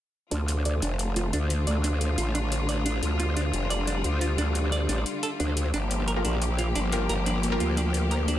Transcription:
0.31 0.81 D2 loud
0.31 5.70 D3 medium
0.31 3.00 A3 medium
0.31 0.35 D4 medium
0.31 6.49 D4 medium
0.31 5.70 F4 medium
0.31 closed hi-hat medium
0.48 closed hi-hat medium
0.63 5.74 A4 medium
0.63 0.75 D5 medium
0.63 closed hi-hat medium
0.82 1.32 F1 loud
0.82 0.92 D4 medium
0.82 closed hi-hat medium
0.99 closed hi-hat medium
1.16 1.26 F4 medium
1.16 closed hi-hat medium
1.33 1.66 D2 medium
1.33 1.37 D4 medium
1.33 closed hi-hat medium
1.50 closed hi-hat medium
1.55 3.68 F5 medium
1.67 2.17 D2 loud
1.67 1.77 D5 medium
1.67 closed hi-hat medium
1.84 1.94 D4 medium
1.84 closed hi-hat medium
2.01 closed hi-hat medium
2.18 3.01 A1 loud
2.18 2.27 F4 medium
2.18 closed hi-hat medium
2.35 2.39 D4 medium
2.35 closed hi-hat medium
2.52 closed hi-hat medium
2.69 2.78 D5 medium
2.69 closed hi-hat medium
2.86 2.95 D4 medium
2.86 closed hi-hat medium
3.03 3.52 D2 loud
3.03 5.71 G3 medium
3.03 closed hi-hat medium
3.20 3.29 F4 medium
3.20 closed hi-hat medium
3.37 3.40 D4 loud
3.37 closed hi-hat medium
3.53 4.03 F1 loud
3.53 closed hi-hat medium
3.58 6.50 E5 medium
3.70 3.80 D5 medium
3.70 closed hi-hat medium
3.87 3.97 D4 medium
3.87 closed hi-hat medium
4.04 4.37 D2 loud
4.04 closed hi-hat medium
4.21 4.31 F4 medium
4.21 closed hi-hat medium
4.38 4.88 D2 medium
4.38 4.42 D4 medium
4.38 closed hi-hat medium
4.55 closed hi-hat medium
4.72 4.82 D5 medium
4.72 closed hi-hat medium
4.89 5.05 A1 loud
4.89 4.99 D4 medium
4.89 closed hi-hat medium
5.06 closed hi-hat medium
5.23 5.29 A4 medium
5.23 closed hi-hat medium
5.40 5.72 D2 medium
5.40 5.44 D4 medium
5.40 closed hi-hat medium
5.57 closed hi-hat medium
5.74 6.23 G1 loud
5.74 8.38 F3 medium
5.74 8.38 A#3 medium
5.74 5.78 D4 loud
5.74 8.38 F4 medium
5.74 8.38 G4 medium
5.74 closed hi-hat medium
5.91 closed hi-hat medium
6.08 6.12 A#4 medium
6.08 closed hi-hat medium
6.16 6.26 F4 medium
6.16 6.26 G4 medium
6.16 6.26 A#4 medium
6.16 8.38 A#4 medium
6.25 6.74 A#1 medium
6.25 6.34 D4 medium
6.25 closed hi-hat medium
6.42 closed hi-hat medium
6.59 6.68 F4 medium
6.59 closed hi-hat medium
6.75 7.08 G1 medium
6.75 6.79 D4 medium
6.75 closed hi-hat medium
6.92 7.08 F4 medium
6.92 7.08 G4 medium
6.92 7.08 A#4 medium
6.92 closed hi-hat medium
7.09 7.59 G1 loud
7.09 7.13 A#4 medium
7.09 8.38 G5 medium
7.09 closed hi-hat medium
7.26 7.36 D4 medium
7.26 closed hi-hat medium
7.43 closed hi-hat medium
7.52 7.62 F4 medium
7.52 7.62 G4 medium
7.52 7.62 A#4 loud
7.60 8.38 D2 loud
7.60 7.70 F4 medium
7.60 closed hi-hat medium
7.77 7.81 D4 loud
7.77 closed hi-hat medium
7.94 closed hi-hat medium
8.11 8.15 A#4 medium
8.11 closed hi-hat medium
8.28 8.38 D4 medium
8.28 closed hi-hat medium

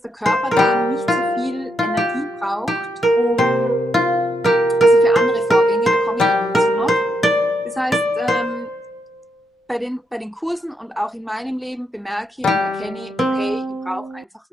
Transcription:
0.26 1.97 C5 medium
0.51 2.35 A#4 medium
0.57 2.68 G3 medium
0.57 1.97 G4 medium
1.08 1.78 F4 medium
1.79 3.94 F4 medium
1.97 2.67 G4 medium
2.68 4.45 G4 medium
3.03 3.72 A#4 medium
3.38 5.53 C3 soft
3.38 3.72 C5 medium
3.72 4.44 A#4 medium
3.94 6.13 F4 medium
4.44 6.21 G4 medium
4.44 4.80 A#4 soft
4.81 5.50 A#4 medium
5.16 5.86 C5 medium
5.50 6.54 A#4 medium
5.86 6.88 C5 medium
6.20 8.27 G3 soft
6.20 8.25 G4 medium
6.55 8.39 A#4 medium
6.88 8.28 C5 medium
7.23 7.92 D5 medium
7.92 9.52 D5 medium
8.28 10.00 C5 medium
12.44 14.24 G3 soft
12.44 14.24 G4 medium
13.19 14.24 C4 medium

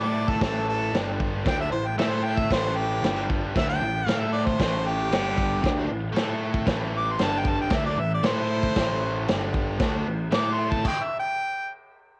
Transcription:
0.00 0.37 A2 medium
0.00 0.41 A3 medium
0.00 0.42 E4 loud
0.00 0.42 A4 loud
0.00 0.30 D5 medium
0.28 0.41 A4 medium
0.28 kick medium
0.41 0.90 A1 medium
0.41 0.93 A2 loud
0.41 0.93 E3 medium
0.41 0.93 A3 loud
0.41 0.67 A4 medium
0.41 kick loud
0.41 snare loud
0.41 crash medium
0.69 0.94 A4 loud
0.93 1.42 G1 medium
0.93 1.45 G2 loud
0.93 1.44 D3 loud
0.93 1.45 G3 loud
0.93 snare loud
0.93 crash medium
1.20 kick medium
1.45 1.70 D2 loud
1.45 1.71 D3 loud
1.45 1.71 A3 medium
1.45 1.72 D4 loud
1.45 1.59 G5 medium
1.45 kick loud
1.45 snare loud
1.45 crash medium
1.61 1.71 E5 medium
1.71 1.96 A1 medium
1.71 1.93 A2 medium
1.71 1.94 E3 medium
1.71 1.88 C5 medium
1.87 1.98 G5 medium
1.97 2.46 A2 medium
1.97 2.50 A3 medium
1.97 2.50 E4 medium
1.97 2.50 A4 loud
1.97 2.11 E5 medium
1.97 snare loud
1.97 crash medium
2.09 2.26 C5 medium
2.24 2.39 G5 medium
2.37 2.50 E5 medium
2.37 kick medium
2.50 2.99 A1 medium
2.50 3.02 A2 loud
2.50 3.02 E3 loud
2.50 3.03 A3 loud
2.50 2.78 C5 loud
2.50 kick loud
2.50 snare loud
2.50 crash medium
2.76 3.27 G4 loud
3.02 3.51 G1 medium
3.02 3.54 G2 medium
3.02 3.53 D3 loud
3.02 3.55 G3 loud
3.02 snare loud
3.02 crash medium
3.30 kick medium
3.55 3.80 D2 medium
3.55 3.80 D3 medium
3.55 3.81 A3 loud
3.55 3.81 D4 loud
3.55 3.68 E5 loud
3.55 kick loud
3.55 snare loud
3.55 crash medium
3.69 4.07 G5 loud
3.81 4.05 A1 medium
3.81 4.02 A2 medium
3.81 4.02 E3 medium
4.06 4.55 A2 medium
4.06 4.58 A3 medium
4.06 4.59 E4 medium
4.06 4.59 A4 loud
4.06 4.22 F5 loud
4.06 snare loud
4.06 crash medium
4.20 4.32 E5 medium
4.32 4.48 D5 loud
4.46 4.89 C5 loud
4.46 kick medium
4.59 5.08 A1 loud
4.59 5.12 A2 medium
4.59 5.12 E3 loud
4.59 5.12 A3 loud
4.59 kick loud
4.59 snare loud
4.59 crash medium
4.87 5.88 G4 loud
5.11 5.60 G1 medium
5.11 5.63 G2 medium
5.11 5.61 D3 loud
5.11 5.63 G3 loud
5.11 snare loud
5.11 crash medium
5.38 kick medium
5.62 5.88 D2 loud
5.62 5.88 D3 medium
5.62 5.89 A3 medium
5.62 5.89 D4 loud
5.62 kick loud
5.62 snare loud
5.62 crash medium
5.89 6.13 A1 medium
5.89 6.10 A2 medium
5.89 6.10 E3 medium
6.13 6.63 A2 medium
6.13 6.66 A3 loud
6.13 6.66 E4 medium
6.13 6.66 A4 medium
6.13 snare loud
6.13 crash medium
6.54 kick medium
6.66 7.16 A1 medium
6.66 7.18 A2 medium
6.66 7.19 E3 loud
6.66 7.19 A3 loud
6.66 kick loud
6.66 snare loud
6.66 crash medium
6.97 7.14 D6 loud
7.12 7.26 C6 medium
7.19 7.68 G1 medium
7.19 7.71 G2 loud
7.19 7.70 D3 medium
7.19 7.70 G3 loud
7.19 snare loud
7.19 crash medium
7.24 7.40 A5 loud
7.39 7.51 G5 medium
7.45 kick medium
7.50 7.60 A5 medium
7.62 7.78 G5 medium
7.70 7.96 D2 medium
7.70 7.97 D3 medium
7.70 7.97 A3 loud
7.70 7.97 D4 loud
7.70 kick loud
7.70 snare loud
7.70 crash medium
7.76 7.86 E5 loud
7.86 8.01 D5 medium
7.97 8.22 A1 medium
7.97 8.19 A2 medium
7.97 8.20 E3 medium
7.97 8.11 E5 loud
8.14 8.25 D5 medium
8.23 8.72 A2 medium
8.23 8.75 A3 loud
8.23 8.76 E4 loud
8.23 8.76 A4 loud
8.23 9.26 C5 loud
8.23 snare loud
8.23 crash medium
8.63 kick medium
8.76 9.25 A1 medium
8.76 9.27 A2 loud
8.76 9.28 E3 loud
8.76 9.28 A3 loud
8.76 kick loud
8.76 snare loud
8.76 crash medium
9.28 9.77 G1 medium
9.28 9.79 G2 medium
9.28 9.79 D3 medium
9.28 9.79 G3 loud
9.28 snare loud
9.28 crash medium
9.54 kick medium
9.79 10.04 D2 loud
9.79 10.05 D3 medium
9.79 10.05 A3 medium
9.79 10.06 D4 loud
9.79 kick loud
9.79 snare loud
9.79 crash medium
10.07 10.32 A1 medium
10.07 10.28 A2 medium
10.07 10.28 E3 medium
10.32 10.82 A2 medium
10.32 10.83 A3 medium
10.32 10.84 E4 loud
10.32 10.84 A4 loud
10.32 10.54 D6 loud
10.32 snare loud
10.32 crash medium
10.53 10.73 C6 medium
10.72 10.86 A5 medium
10.72 kick medium
10.85 11.05 G5 loud
10.85 kick loud
10.85 crash loud
11.04 11.19 E5 medium
11.19 11.70 G5 loud

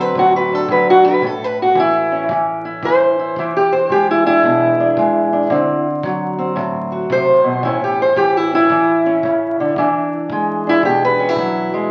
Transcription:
0.00 1.20 D3 medium
0.00 0.68 F#3 medium
0.00 1.22 C4 soft
0.00 0.17 B4 loud
0.15 1.21 A2 medium
0.15 0.35 F#4 loud
0.15 kick medium
0.36 0.55 B4 loud
0.53 1.04 D4 soft
0.53 0.71 A4 medium
0.69 1.20 F#3 medium
0.69 0.88 B4 loud
0.69 kick medium
0.90 1.07 F#4 loud
1.05 1.21 D4 medium
1.05 1.24 B4 loud
1.22 3.34 A2 medium
1.22 kick medium
1.27 1.44 A4 loud
1.44 1.60 B4 medium
1.62 1.78 F#4 medium
1.75 2.28 E3 medium
1.75 kick medium
1.80 2.31 E4 loud
2.12 3.35 C#4 soft
2.29 2.82 E3 medium
2.29 kick medium
2.65 3.18 E4 medium
2.83 3.38 E3 medium
2.83 3.55 C5 loud
2.83 kick medium
3.19 3.35 E4 soft
3.36 5.49 E3 medium
3.36 3.56 E4 soft
3.36 kick medium
3.57 3.73 G4 medium
3.73 3.90 C5 medium
3.90 4.97 G#3 medium
3.90 4.09 G4 loud
3.90 kick medium
4.11 4.25 E4 loud
4.26 4.79 D4 soft
4.26 5.86 E4 loud
4.44 5.49 B2 medium
4.44 kick medium
4.80 5.32 D4 medium
4.97 5.49 G#3 medium
4.97 kick medium
5.33 5.49 D4 medium
5.50 7.10 D3 medium
5.50 6.37 C4 medium
5.50 kick medium
6.03 7.62 F#3 medium
6.03 kick medium
6.38 7.62 C4 medium
6.56 7.61 A2 medium
6.56 kick medium
6.92 7.62 F#4 medium
7.10 7.44 C3 medium
7.10 7.83 C5 loud
7.10 kick medium
7.44 7.63 B2 medium
7.63 9.75 A2 medium
7.63 8.17 E3 soft
7.63 8.52 C#4 medium
7.63 7.83 E4 medium
7.63 kick medium
7.84 8.01 G4 medium
8.02 8.19 C5 loud
8.17 8.70 E3 medium
8.17 8.37 G4 loud
8.17 kick medium
8.37 8.53 E4 loud
8.53 9.05 C#4 soft
8.53 10.14 E4 loud
8.70 9.24 E3 medium
8.70 kick medium
9.06 9.76 C#4 medium
9.23 9.59 C#3 medium
9.23 kick medium
9.60 9.77 D3 medium
9.76 11.88 E3 medium
9.76 10.65 D4 soft
9.76 kick medium
10.30 11.38 G#3 medium
10.30 kick medium
10.67 11.89 D4 soft
10.67 10.85 E4 loud
10.83 11.89 B2 medium
10.83 11.02 G4 loud
10.83 kick medium
11.05 11.32 B4 loud
11.19 11.29 C#4 medium
11.29 11.91 E4 medium
11.36 11.73 F#3 medium
11.36 kick medium
11.74 11.91 G#3 medium

